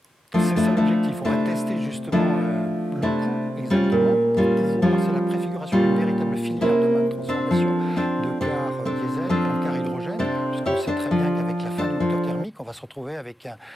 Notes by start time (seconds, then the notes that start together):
0.34 F3 A3 D4 E4
0.56 A3 D4 E4
0.77 A3 D4 E4
1.25 C3 A3 D4 E4
2.12 F3 A3 D4 E4
3.02 C3 A3 D4 E4
3.70 G3 C#4 F4
3.92 A#2
4.37 G3 C#4 F4
4.82 F3 G3 C#4 F4
5.72 A#2 G3 C#4 F4
6.61 C3 A#3 C#4 E4
7.29 C4 D4 A4
7.51 F3
7.96 C4 D4 A4
8.41 C3 C4 D4 A4
8.85 C4 D4 A4
9.29 F3 C4 D4 A4
10.19 C3 C4 D4 A4
10.66 E4 G4 C#5
10.87 D4 A4 C5
11.11 F3
11.78 D4 A4 C5
12.00 F3